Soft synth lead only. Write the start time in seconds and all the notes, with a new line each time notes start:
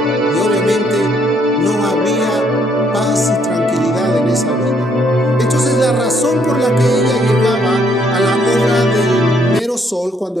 0.00 A4
1.00 A4
2.01 C#5
2.49 D5
3.00 E5
3.97 D5
4.49 C5
4.98 C5
6.04 B4
7.05 A4
7.54 G4